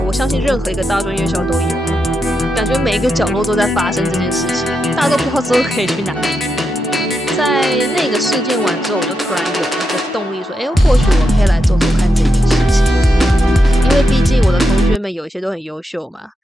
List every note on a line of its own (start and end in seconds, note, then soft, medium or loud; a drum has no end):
0.00 0.11 F#1 medium
0.00 5.15 E3 medium
0.00 5.15 B3 medium
0.00 0.28 D4 medium
0.00 5.71 E4 medium
0.00 5.15 G4 medium
0.00 0.40 A4 medium
0.12 0.29 G1 medium
0.12 0.17 B3 loud
0.12 6.07 B4 medium
0.12 open hi-hat medium
0.30 0.46 F#1 medium
0.30 0.38 E3 medium
0.30 closed hi-hat medium
0.44 0.81 E1 loud
0.44 0.52 G3 loud
0.44 3.27 G5 loud
0.44 closed hi-hat medium
0.65 closed hi-hat medium
0.74 closed hi-hat soft
0.83 1.16 E1 medium
0.83 0.93 B3 medium
0.83 open hi-hat medium
1.00 1.11 E4 medium
1.00 closed hi-hat medium
1.18 1.51 F#1 loud
1.18 1.28 E3 loud
1.18 closed hi-hat medium
1.26 2.20 B3 loud
1.26 2.20 E4 loud
1.26 2.20 G4 loud
1.26 closed hi-hat soft
1.35 1.42 F#3 medium
1.35 closed hi-hat medium
1.52 2.03 E2 medium
1.52 open hi-hat medium
1.70 1.74 B3 loud
1.70 closed hi-hat medium
1.87 1.92 G3 loud
1.87 closed hi-hat medium
2.05 2.38 E1 loud
2.05 2.12 E3 medium
2.05 closed hi-hat medium
2.13 closed hi-hat soft
2.22 2.64 B3 loud
2.22 2.33 B3 medium
2.22 2.64 E4 medium
2.22 2.64 G4 loud
2.22 open hi-hat medium
2.40 2.56 E1 loud
2.40 2.44 E3 loud
2.40 closed hi-hat medium
2.57 2.91 F#1 medium
2.57 closed hi-hat medium
2.66 2.75 B3 medium
2.66 2.75 E4 medium
2.66 2.75 G4 loud
2.66 closed hi-hat soft
2.74 2.85 E4 loud
2.74 closed hi-hat medium
2.92 3.08 G1 medium
2.92 2.96 B3 loud
2.92 open hi-hat medium
3.09 3.25 F#1 medium
3.09 3.17 E3 medium
3.09 closed hi-hat medium
3.16 6.21 A5 medium
3.27 3.60 E1 medium
3.27 3.31 G3 loud
3.27 closed hi-hat medium
3.44 closed hi-hat medium
3.53 closed hi-hat soft
3.62 3.95 E1 loud
3.62 3.73 B3 medium
3.62 open hi-hat medium
3.79 3.90 E4 medium
3.79 closed hi-hat medium
3.97 4.30 F#1 medium
3.97 4.07 E3 loud
3.97 closed hi-hat medium
4.05 4.99 B3 loud
4.05 4.99 E4 medium
4.05 4.99 G4 loud
4.05 closed hi-hat soft
4.14 4.21 F#3 medium
4.14 closed hi-hat medium
4.31 4.65 E1 medium
4.31 open hi-hat medium
4.49 4.53 B3 loud
4.49 closed hi-hat medium
4.66 5.17 E1 loud
4.66 4.74 B3 medium
4.66 closed hi-hat medium
4.84 4.91 E3 loud
4.84 closed hi-hat medium
4.93 closed hi-hat soft
5.01 5.08 E3 medium
5.01 5.19 A3 medium
5.01 5.19 D4 medium
5.01 5.19 F#4 loud
5.01 open hi-hat medium
5.19 5.35 D2 loud
5.19 10.73 D3 medium
5.19 5.23 E3 medium
5.19 10.73 A3 medium
5.19 10.07 D4 medium
5.19 10.73 F#4 medium
5.19 snare soft
5.19 closed hi-hat medium
5.19 riser medium
5.34 5.70 E1 loud
5.34 10.07 A4 medium
5.34 closed hi-hat medium
5.40 10.07 F#4 medium
5.45 5.54 A3 medium
5.45 5.54 D4 medium
5.45 5.54 F#4 medium
5.45 closed hi-hat soft
5.54 5.64 E4 loud
5.54 snare medium
5.54 closed hi-hat medium
5.58 10.07 F#5 medium
5.71 5.87 F#1 medium
5.71 5.75 B3 medium
5.71 open hi-hat medium
5.88 6.05 E1 medium
5.88 5.93 E3 medium
5.88 snare medium
5.88 closed hi-hat medium
6.06 6.39 D2 loud
6.06 closed hi-hat medium
6.15 6.24 A3 medium
6.15 6.24 D4 medium
6.15 6.24 F#4 loud
6.23 6.34 E4 medium
6.23 snare medium
6.23 closed hi-hat medium
6.32 closed hi-hat soft
6.41 6.74 D2 loud
6.41 6.45 B3 loud
6.41 open hi-hat medium
6.58 6.63 E3 loud
6.58 snare medium
6.58 closed hi-hat medium
6.76 7.09 E1 loud
6.76 closed hi-hat medium
6.84 6.94 A3 medium
6.84 6.94 D4 medium
6.84 6.94 F#4 medium
6.84 closed hi-hat soft
6.93 7.04 E4 medium
6.93 snare medium
6.93 closed hi-hat loud
7.11 7.62 D2 medium
7.11 7.15 B3 medium
7.11 open hi-hat medium
7.28 7.32 E3 loud
7.28 snare medium
7.28 closed hi-hat loud
7.45 closed hi-hat medium
7.54 7.63 A3 medium
7.54 7.63 D4 medium
7.54 7.63 F#4 loud
7.63 7.96 D2 loud
7.63 7.74 E4 medium
7.63 snare medium
7.63 closed hi-hat medium
7.72 closed hi-hat soft
7.80 7.85 B3 loud
7.80 open hi-hat medium
7.98 8.14 D2 loud
7.98 8.02 E3 loud
7.98 snare medium
7.98 closed hi-hat loud
8.15 8.49 E1 loud
8.15 snare medium
8.15 closed hi-hat medium
8.24 8.31 A3 medium
8.24 8.31 D4 medium
8.24 8.31 F#4 loud
8.24 closed hi-hat soft
8.33 8.37 E3 loud
8.33 snare medium
8.33 closed hi-hat loud
8.50 8.66 F#1 medium
8.50 snare medium
8.50 open hi-hat medium
8.59 8.66 A3 medium
8.59 8.66 D4 medium
8.59 8.66 F#4 loud
8.67 8.84 E1 loud
8.67 8.72 E3 loud
8.67 snare medium
8.67 closed hi-hat loud
8.85 9.18 D2 medium
8.85 snare medium
8.85 closed hi-hat medium
8.94 9.01 A3 medium
8.94 9.01 D4 medium
8.94 9.01 F#4 loud
9.02 9.07 E3 medium
9.02 snare medium
9.02 closed hi-hat medium
9.11 closed hi-hat soft
9.20 9.53 D2 loud
9.20 snare medium
9.20 open hi-hat medium
9.29 9.36 A3 loud
9.29 9.36 D4 medium
9.29 9.36 F#4 loud
9.37 9.42 E3 loud
9.37 9.46 A3 medium
9.37 9.46 D4 medium
9.37 9.47 F#4 loud
9.37 snare medium
9.37 closed hi-hat loud
9.46 snare medium
9.46 closed hi-hat soft
9.55 9.88 E1 loud
9.55 9.59 E3 loud
9.55 9.64 A3 loud
9.55 9.64 D4 medium
9.55 9.64 F#4 loud
9.55 snare loud
9.55 closed hi-hat medium
9.63 snare medium
9.63 closed hi-hat soft
9.72 9.77 E3 loud
9.72 9.81 A3 medium
9.72 9.81 D4 medium
9.72 9.81 F#4 loud
9.72 snare loud
9.72 closed hi-hat loud
9.81 snare medium
9.90 10.07 D2 medium
9.90 9.94 E3 loud
9.90 9.99 A3 medium
9.90 9.99 D4 medium
9.90 9.99 F#4 loud
9.90 snare medium
9.90 open hi-hat medium
9.98 snare medium
10.77 11.28 E1 loud
10.77 14.96 E3 medium
10.77 14.96 B3 medium
10.77 14.96 E4 medium
10.77 14.96 G4 medium
10.77 kick loud
10.77 closed hi-hat loud
10.77 closed hi-hat medium
10.77 crash medium
10.77 impact medium
10.85 snare medium
10.85 snare soft
10.90 14.96 G4 medium
10.90 closed hi-hat medium
10.95 closed hi-hat medium
11.03 11.12 B3 medium
11.03 11.12 E4 medium
11.03 11.12 G4 loud
11.03 closed hi-hat soft
11.11 snare loud
11.11 closed hi-hat loud
11.20 14.96 B4 medium
11.20 snare medium
11.29 12.67 E1 medium
11.29 closed hi-hat medium
11.29 open hi-hat medium
11.36 14.35 G5 medium
11.36 closed hi-hat soft
11.47 kick medium
11.47 closed hi-hat loud
11.47 closed hi-hat medium
11.64 kick loud
11.64 closed hi-hat medium
11.82 snare loud
11.82 closed hi-hat loud
11.82 closed hi-hat medium
11.90 snare medium
11.90 closed hi-hat soft
11.99 snare soft
11.99 closed hi-hat medium
12.16 closed hi-hat medium
12.25 snare soft
12.25 closed hi-hat soft
12.34 closed hi-hat medium
12.43 13.36 B3 loud
12.43 13.36 E4 medium
12.43 13.36 G4 loud
12.43 closed hi-hat soft
12.51 snare loud
12.51 closed hi-hat loud
12.60 snare medium
12.69 12.85 E1 medium
12.69 kick medium
12.69 closed hi-hat medium
12.69 open hi-hat medium
12.86 13.55 B1 loud
12.86 closed hi-hat medium
12.86 closed hi-hat loud
13.04 kick loud
13.04 closed hi-hat medium
13.21 snare loud
13.21 closed hi-hat medium
13.30 kick loud
13.30 closed hi-hat soft
13.38 13.80 B3 loud
13.38 13.80 E4 medium
13.38 13.80 G4 loud
13.38 closed hi-hat medium
13.47 closed hi-hat soft
13.56 14.07 E1 loud
13.56 kick loud
13.56 closed hi-hat medium
13.65 snare medium
13.65 snare soft
13.73 closed hi-hat medium
13.82 13.91 B3 medium
13.82 13.91 E4 medium
13.82 13.91 G4 loud
13.82 closed hi-hat soft
13.91 snare loud
13.91 closed hi-hat medium
14.00 snare medium
14.08 14.96 E1 loud
14.08 closed hi-hat medium
14.08 open hi-hat medium
14.17 closed hi-hat soft
14.25 14.96 A5 medium
14.25 kick medium
14.25 closed hi-hat medium
14.43 kick loud
14.43 closed hi-hat medium
14.60 snare loud
14.60 closed hi-hat medium
14.69 snare medium
14.69 closed hi-hat soft
14.78 snare soft
14.78 closed hi-hat medium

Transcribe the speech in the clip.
我相信任何一个大专院校都有了，感觉每一个角落都在发生这件事情，大家都不知道之后可以去哪里。在那个事件完之后，我就突然有一个动力，说：“哎，或许我可以来做做看这件事情。”因为毕竟我的同学们有一些都很优秀嘛，